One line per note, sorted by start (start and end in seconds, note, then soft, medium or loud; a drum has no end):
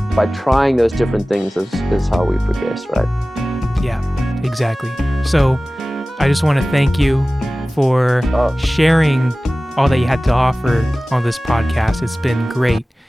0.00 0.11 G#2 medium
0.00 0.49 F#4 medium
0.10 0.36 F#2 medium
0.10 0.32 A#3 medium
0.10 0.33 D#4 medium
0.10 0.33 F#4 medium
0.10 closed hi-hat medium
0.37 closed hi-hat soft
0.52 0.90 D#2 medium
0.52 kick loud
0.52 cross-stick loud
0.52 closed hi-hat loud
0.78 closed hi-hat soft
0.91 1.17 F1 medium
0.91 1.14 A#3 medium
0.91 1.14 D#4 medium
0.91 1.14 F#4 medium
0.91 closed hi-hat medium
1.17 muted clean electric guitar stroke soft
1.17 closed hi-hat medium
1.33 crash medium
1.59 closed hi-hat medium
1.73 2.12 F#1 loud
1.73 1.98 F#2 medium
1.73 1.95 A#3 medium
1.73 1.95 C#4 medium
1.73 1.95 F#4 loud
1.73 closed hi-hat medium
1.78 2.14 G#4 medium
1.99 closed hi-hat soft
2.13 2.52 G#1 medium
2.13 2.40 G#2 medium
2.13 kick loud
2.13 cross-stick loud
2.13 closed hi-hat medium
2.19 2.85 A#4 medium
2.40 closed hi-hat soft
2.54 2.76 A#3 medium
2.54 2.77 C#4 loud
2.54 2.77 F#4 medium
2.54 closed hi-hat medium
2.81 2.97 G#4 medium
2.81 closed hi-hat soft
2.95 3.20 A#1 loud
2.95 3.12 A#2 medium
2.95 4.23 F#4 loud
2.95 closed hi-hat medium
3.21 closed hi-hat soft
3.36 3.60 B1 medium
3.36 3.53 B2 medium
3.36 3.57 A#3 medium
3.36 3.58 C#4 medium
3.36 3.58 F#4 loud
3.36 closed hi-hat medium
3.62 3.76 A#1 loud
3.62 3.72 A#2 medium
3.62 closed hi-hat soft
3.77 4.14 F#1 loud
3.77 4.02 F#2 medium
3.77 kick loud
3.77 cross-stick loud
3.77 closed hi-hat loud
4.03 closed hi-hat soft
4.17 4.41 B1 medium
4.17 4.34 B2 medium
4.17 4.39 A#3 medium
4.17 4.39 C#4 medium
4.17 4.39 F#4 medium
4.17 4.31 C#5 loud
4.17 closed hi-hat medium
4.43 4.60 D#5 loud
4.43 muted clean electric guitar stroke soft
4.43 cross-stick medium
4.43 closed hi-hat medium
4.58 5.43 C#5 loud
4.58 closed hi-hat loud
4.85 closed hi-hat medium
4.97 5.36 C#2 medium
4.97 5.24 C#3 medium
4.97 5.20 G#3 medium
4.97 5.20 C#4 medium
4.97 5.20 F4 medium
4.97 closed hi-hat medium
5.24 cross-stick medium
5.24 closed hi-hat soft
5.39 5.77 D#2 medium
5.39 5.64 D#3 medium
5.39 6.09 A#4 loud
5.39 kick loud
5.39 cross-stick loud
5.39 closed hi-hat medium
5.66 closed hi-hat medium
5.78 6.00 G#3 medium
5.78 6.01 C#4 medium
5.78 6.01 F4 medium
5.78 closed hi-hat medium
6.06 6.22 B4 medium
6.06 closed hi-hat soft
6.20 6.44 F2 loud
6.20 6.36 F3 medium
6.20 7.05 A#4 medium
6.20 closed hi-hat medium
6.46 closed hi-hat soft
6.59 6.85 F#2 medium
6.59 6.76 F#3 medium
6.59 6.81 G#3 medium
6.59 6.82 C#4 loud
6.59 6.82 F4 loud
6.59 closed hi-hat medium
6.86 7.01 F2 medium
6.86 6.96 F3 medium
6.86 closed hi-hat soft
7.01 7.39 C#2 medium
7.01 7.25 C#3 medium
7.01 7.64 G#4 medium
7.01 kick loud
7.01 cross-stick loud
7.01 closed hi-hat loud
7.28 closed hi-hat medium
7.41 7.66 A#1 medium
7.41 7.57 A#2 medium
7.41 7.63 G#3 medium
7.41 7.63 C#4 medium
7.41 7.64 F4 medium
7.41 closed hi-hat medium
7.68 muted clean electric guitar stroke soft
7.68 closed hi-hat medium
7.82 closed hi-hat medium
8.09 closed hi-hat medium
8.22 8.61 B1 medium
8.22 8.47 B2 medium
8.22 8.44 B3 medium
8.22 8.45 D#4 medium
8.22 8.45 F#4 medium
8.22 8.62 A#4 medium
8.22 cross-stick medium
8.22 closed hi-hat medium
8.48 closed hi-hat soft
8.63 9.01 C#2 medium
8.63 8.88 C#3 medium
8.63 kick loud
8.63 cross-stick loud
8.63 closed hi-hat medium
8.67 9.34 A#4 loud
8.90 closed hi-hat soft
9.04 9.26 B3 medium
9.04 9.26 D#4 medium
9.04 9.26 F#4 medium
9.04 closed hi-hat medium
9.30 9.46 G#4 medium
9.30 closed hi-hat medium
9.45 9.69 D#2 loud
9.45 9.60 D#3 medium
9.45 10.72 F#4 loud
9.45 closed hi-hat medium
9.71 closed hi-hat medium
9.85 10.10 F2 medium
9.85 10.01 F3 medium
9.85 10.07 B3 medium
9.85 10.07 D#4 medium
9.85 10.08 F#4 loud
9.85 closed hi-hat medium
10.11 10.25 D#2 medium
10.11 10.20 D#3 medium
10.11 closed hi-hat soft
10.26 10.64 B1 medium
10.26 10.50 B2 medium
10.26 kick loud
10.26 cross-stick loud
10.26 closed hi-hat loud
10.53 closed hi-hat medium
10.66 10.90 C#2 medium
10.66 10.82 C#3 medium
10.66 10.88 B3 medium
10.66 10.88 D#4 medium
10.66 10.88 F#4 medium
10.66 10.95 C#5 medium
10.66 open hi-hat medium
10.92 11.08 D#5 loud
10.92 muted clean electric guitar stroke soft
10.92 cross-stick medium
10.92 closed hi-hat medium
11.07 11.86 C#5 loud
11.07 closed hi-hat medium
11.34 closed hi-hat medium
11.47 11.85 D#2 loud
11.47 11.72 D#3 medium
11.47 11.69 A#3 medium
11.47 11.69 D#4 medium
11.47 11.70 F#4 medium
11.47 closed hi-hat medium
11.73 closed hi-hat soft
11.88 12.26 F2 medium
11.88 12.13 F3 medium
11.88 12.73 A#4 loud
11.88 kick loud
11.88 cross-stick loud
11.88 closed hi-hat medium
12.15 closed hi-hat medium
12.28 12.50 A#3 medium
12.28 12.50 D#4 medium
12.28 12.50 F#4 medium
12.28 closed hi-hat medium
12.55 closed hi-hat soft
12.69 12.79 F#2 loud
12.69 12.79 D#3 loud
12.69 12.79 F#3 medium
12.69 12.79 A#3 loud
12.69 12.79 D#4 loud
12.69 12.79 G#4 medium
12.69 closed hi-hat medium